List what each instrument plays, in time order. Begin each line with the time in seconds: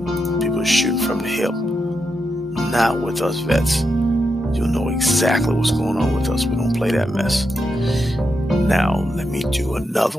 Already playing: synth keys C2 D#3 A3 C4 F4, soft synth lead F3
0.06 synth keys C2 D#3 A3 C4 F4
0.38 soft synth lead A3
0.69 soft synth lead C4
0.99 synth keys C2 D#3 A3 C4 F4, soft synth lead A3
1.63 soft synth lead F3
2.55 synth keys C2 D#3 A3 C4 F4
3.49 double bass C2, synth keys D#3 A#3 C4 G4, soft synth lead A#3
4.44 double bass C2
4.76 soft synth lead C4
5.05 double bass G1, synth keys D#3 A#3 C4 F4
5.38 double bass A#1, soft synth lead D#4
5.69 double bass D#2
5.99 double bass C2, synth keys D#3 A#3 C4 G4, soft synth lead C4
6.50 double bass A#1
6.63 soft synth lead A#3
6.82 soft synth lead A#3
6.94 double bass G1
7.13 soft synth lead G3
7.25 double bass C2
7.56 synth keys D3 A#3 C4 G4
7.62 synth keys D#3
7.75 double bass A#1
7.88 double bass C2
8.19 double bass C2
8.49 double bass C2, synth keys D#3 A3 C4 F4, soft synth lead G3
9.44 double bass C2
9.76 soft synth lead A3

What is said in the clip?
People shooting from the hip. Not with us vets. You'll know exactly what's going on with us. We don't play that mess. Now, let me do another